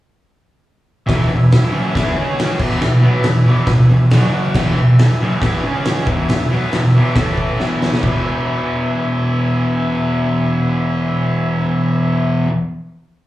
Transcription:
1.06 1.28 E2 medium
1.06 1.28 B2 medium
1.06 1.29 E3 loud
1.06 2.14 B4 medium
1.06 2.13 E5 medium
1.06 2.13 G#5 medium
1.06 kick loud
1.06 snare loud
1.06 open hi-hat medium
1.29 1.47 E2 medium
1.29 1.47 B2 medium
1.51 snare loud
1.51 open hi-hat medium
1.71 1.94 F#2 medium
1.71 1.94 C#3 loud
1.71 1.94 F#3 loud
1.94 2.14 E3 loud
1.94 2.15 B3 loud
1.94 2.16 E4 loud
1.94 kick loud
1.94 snare loud
1.94 open hi-hat medium
2.15 2.58 C#3 medium
2.15 2.59 G#3 loud
2.15 2.59 C#4 loud
2.15 2.56 G#4 medium
2.15 2.60 C#5 medium
2.15 2.60 G#5 medium
2.39 snare loud
2.39 open hi-hat medium
2.57 2.80 E2 medium
2.57 2.80 B2 medium
2.57 2.82 E3 loud
2.57 4.07 G#4 medium
2.57 4.08 B4 medium
2.57 3.85 E5 medium
2.57 kick loud
2.57 crash loud
2.81 2.99 E2 medium
2.81 2.99 B2 medium
2.81 snare loud
3.02 3.23 B2 medium
3.02 3.24 F#3 medium
3.02 3.24 B3 loud
3.23 3.42 E2 medium
3.23 3.42 B2 medium
3.23 snare loud
3.23 open hi-hat medium
3.46 3.66 E2 loud
3.46 3.67 B2 loud
3.46 3.68 E3 loud
3.66 3.85 E2 medium
3.66 3.86 B2 medium
3.66 kick loud
3.66 snare loud
3.66 open hi-hat medium
3.86 4.07 E2 medium
3.86 4.07 B2 medium
3.86 4.08 E5 medium
4.09 4.54 F#4 medium
4.09 4.54 C#5 medium
4.09 4.55 F#5 medium
4.09 snare loud
4.09 open hi-hat medium
4.13 4.55 F#2 medium
4.13 4.56 C#3 loud
4.13 4.56 F#3 loud
4.54 4.77 E2 medium
4.54 4.77 B2 loud
4.54 4.78 E3 loud
4.54 5.62 G#4 medium
4.54 5.61 B4 medium
4.54 5.62 E5 medium
4.54 kick loud
4.54 snare loud
4.54 crash loud
4.79 4.95 E2 medium
4.79 4.96 B2 medium
4.98 snare loud
4.98 open hi-hat medium
5.21 5.42 F#2 medium
5.21 5.42 C#3 medium
5.21 5.43 F#3 loud
5.42 5.62 E3 medium
5.42 5.63 B3 loud
5.42 5.64 E4 loud
5.42 kick loud
5.42 snare loud
5.42 open hi-hat medium
5.62 6.06 C#3 medium
5.62 6.07 G#3 loud
5.62 6.07 C#4 loud
5.62 6.07 G#4 medium
5.62 6.08 C#5 medium
5.62 6.06 G#5 medium
5.85 snare loud
5.85 open hi-hat medium
6.04 6.27 E2 medium
6.04 6.28 B2 medium
6.04 6.29 E3 loud
6.04 7.13 B4 medium
6.04 7.13 E5 medium
6.04 7.14 G#5 medium
6.04 kick loud
6.28 6.46 E2 medium
6.28 6.47 B2 medium
6.28 snare loud
6.28 open hi-hat medium
6.50 6.72 B2 medium
6.50 6.73 F#3 loud
6.50 6.73 B3 medium
6.72 6.90 E2 medium
6.72 6.91 B2 medium
6.72 snare loud
6.72 open hi-hat medium
6.95 7.16 E2 medium
6.95 7.15 B2 loud
6.95 7.15 E3 loud
7.15 7.59 A2 medium
7.15 7.59 E3 loud
7.15 7.59 A3 loud
7.15 7.60 A4 medium
7.15 7.59 E5 medium
7.15 7.40 A5 medium
7.15 kick loud
7.15 snare loud
7.15 open hi-hat medium
7.37 kick medium
7.41 7.60 A5 medium
7.59 8.02 E2 medium
7.59 8.03 B2 loud
7.59 8.04 E3 medium
7.59 8.01 B4 medium
7.59 8.01 E5 medium
7.59 8.01 G#5 medium
7.59 snare medium
7.82 snare loud
7.94 snare medium
8.02 12.46 E2 medium
8.02 12.48 B2 medium
8.02 12.26 B4 medium
8.02 12.25 E5 medium
8.02 12.26 G#5 medium
8.02 kick loud
8.02 crash medium
8.07 12.49 E3 loud

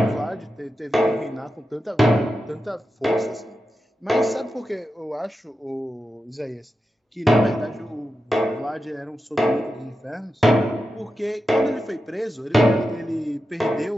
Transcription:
0.94 frame drum medium
1.99 frame drum medium
3.04 frame drum medium
4.10 frame drum medium
7.27 frame drum medium
8.32 frame drum medium
9.38 frame drum medium
10.43 frame drum loud
11.49 frame drum medium
12.54 frame drum loud
13.60 frame drum medium

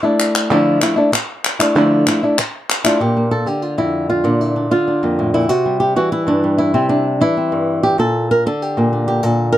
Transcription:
0.03 0.50 A3 soft
0.03 0.51 D4 soft
0.03 0.52 E4 medium
0.20 clap medium
0.35 clap medium
0.50 0.81 D3 medium
0.50 0.80 F3 medium
0.50 0.80 A3 medium
0.50 0.81 D4 medium
0.50 0.81 E4 loud
0.50 clap soft
0.81 0.96 F3 medium
0.81 0.96 A3 medium
0.81 0.96 D4 medium
0.81 0.95 E4 medium
0.81 clap medium
0.96 1.12 A3 soft
0.96 1.12 D4 medium
0.96 1.12 E4 medium
1.12 muted nylon-string guitar stroke medium
1.12 clap medium
1.45 clap medium
1.59 1.75 A3 soft
1.59 1.75 D4 medium
1.59 1.74 E4 medium
1.59 clap medium
1.75 2.06 D3 medium
1.75 2.06 F3 medium
1.75 2.06 A3 medium
1.75 2.06 D4 medium
1.75 2.06 E4 medium
1.75 clap soft
2.07 2.22 F3 medium
2.07 2.22 A3 medium
2.07 2.22 D4 medium
2.07 2.22 E4 medium
2.07 clap medium
2.23 2.38 A3 soft
2.23 2.38 D4 medium
2.23 2.37 E4 medium
2.38 muted nylon-string guitar stroke medium
2.38 clap medium
2.70 clap medium
2.84 3.00 A3 soft
2.84 3.00 D4 soft
2.84 2.99 E4 medium
2.84 3.01 F4 medium
2.84 clap medium
3.00 3.47 A#2 medium
3.00 3.31 G4 medium
3.17 4.23 A#3 soft
3.31 3.47 A4 medium
3.46 4.70 D3 medium
3.46 3.62 G4 medium
3.62 3.78 F4 medium
3.78 4.23 F2 medium
3.78 4.09 E4 medium
4.10 4.41 F4 medium
4.24 4.71 A#2 medium
4.24 4.55 D4 medium
4.41 4.71 E4 medium
4.56 4.86 D4 soft
4.71 5.49 D3 medium
4.71 5.34 F4 medium
4.88 5.48 D4 soft
5.03 5.48 F2 medium
5.03 5.48 A#3 soft
5.19 5.33 A2 medium
5.34 5.49 A#2 medium
5.34 5.49 E4 medium
5.49 5.96 C3 medium
5.49 5.80 F#4 medium
5.66 6.42 G3 soft
5.80 5.96 G4 medium
5.96 6.72 E3 medium
5.96 6.12 F#4 medium
6.12 6.57 E4 medium
6.27 6.72 G2 medium
6.27 6.74 D4 medium
6.44 7.99 G3 soft
6.58 7.05 E4 medium
6.74 7.21 C3 medium
6.74 6.89 C4 medium
6.89 7.36 D4 medium
7.21 7.97 E3 medium
7.21 7.83 E4 medium
7.37 7.97 C4 soft
7.52 7.97 G2 medium
7.83 7.99 G4 medium
7.98 8.45 A#2 medium
7.98 8.30 A4 medium
8.31 8.46 A#4 medium
8.46 9.58 D3 medium
8.46 8.62 A4 loud
8.62 9.06 G4 medium
8.77 9.22 A#2 medium
8.77 9.22 A#3 soft
8.93 9.22 D4 soft
9.08 9.23 G4 medium
9.23 9.58 A#2 medium
9.23 9.52 A4 medium
9.52 9.58 A#4 loud

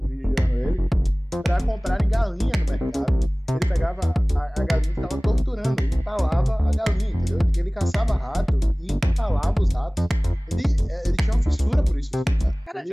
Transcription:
0.24 0.33 F1 medium
0.37 0.46 F2 loud
0.37 finger snap loud
0.37 kick loud
0.65 0.73 F1 medium
0.78 0.87 F#1 medium
0.92 1.09 F1 loud
0.92 kick loud
1.05 closed hi-hat soft
1.32 1.41 F2 loud
1.32 closed hi-hat medium
1.46 finger snap loud
1.46 kick loud
1.59 1.68 F1 medium
1.59 closed hi-hat medium
1.86 1.95 F1 medium
1.86 closed hi-hat medium
2.00 kick loud
2.13 2.22 F1 medium
2.13 closed hi-hat soft
2.40 2.49 A1 loud
2.40 closed hi-hat medium
2.54 finger snap loud
2.54 kick loud
2.67 2.76 G1 medium
2.67 closed hi-hat medium
2.81 2.89 C2 loud
2.94 3.03 C#2 medium
2.94 closed hi-hat medium
3.08 3.25 C2 loud
3.08 kick loud
3.22 closed hi-hat soft
3.48 3.57 C3 loud
3.48 closed hi-hat medium
3.62 finger snap loud
3.62 kick loud
3.75 3.84 C2 medium
3.75 closed hi-hat medium
4.02 4.11 E2 medium
4.02 closed hi-hat medium
4.16 kick loud
4.29 4.38 D2 medium
4.29 closed hi-hat medium
4.56 4.65 C2 medium
4.56 closed hi-hat medium
4.70 4.79 C3 loud
4.70 finger snap loud
4.70 kick loud
4.84 closed hi-hat medium
4.97 5.06 C2 medium
5.11 5.19 C#2 medium
5.11 closed hi-hat medium
5.24 5.41 C2 loud
5.24 kick loud
5.38 closed hi-hat soft
5.64 5.73 C3 medium
5.64 closed hi-hat medium
5.78 finger snap loud
5.78 kick loud
5.92 6.00 C2 medium
5.92 closed hi-hat medium
6.19 6.27 C2 loud
6.19 closed hi-hat medium
6.32 6.49 C3 loud
6.32 kick loud
6.46 closed hi-hat medium
6.59 6.76 D2 medium
6.73 closed hi-hat medium
6.86 6.95 C2 medium
6.86 finger snap loud
6.86 kick loud
7.00 closed hi-hat medium
7.13 7.48 F1 loud
7.27 closed hi-hat medium
7.40 kick loud
7.54 closed hi-hat medium
7.81 7.90 F2 medium
7.81 closed hi-hat medium
7.94 finger snap loud
7.94 kick loud
8.08 8.17 C2 loud
8.08 closed hi-hat medium
8.35 8.44 F1 medium
8.35 closed hi-hat medium
8.48 kick loud
8.62 8.71 A1 loud
8.62 closed hi-hat medium
8.89 8.98 G1 medium
8.89 closed hi-hat medium
9.03 9.11 F2 loud
9.03 finger snap loud
9.03 kick loud
9.16 closed hi-hat medium
9.30 9.38 G1 medium
9.43 9.52 F#1 medium
9.43 closed hi-hat medium
9.57 9.74 F1 loud
9.57 kick loud
9.70 closed hi-hat medium
9.97 10.06 F2 loud
9.97 closed hi-hat medium
10.11 finger snap loud
10.11 kick loud
10.24 10.33 F2 loud
10.24 closed hi-hat medium
10.51 10.60 F1 medium
10.51 closed hi-hat medium
10.65 kick loud
10.78 10.87 F1 medium
10.78 closed hi-hat medium
11.05 11.14 F1 loud
11.05 closed hi-hat medium
11.19 finger snap loud
11.19 kick loud
11.32 11.41 A1 medium
11.32 closed hi-hat medium
11.46 11.54 D2 medium
11.59 11.68 C#2 medium
11.59 closed hi-hat medium
11.73 11.90 C2 loud
11.73 kick loud
11.87 closed hi-hat medium
12.13 12.22 C3 medium
12.13 closed hi-hat medium
12.27 finger snap loud
12.27 kick loud
12.40 12.49 C2 medium
12.40 closed hi-hat medium

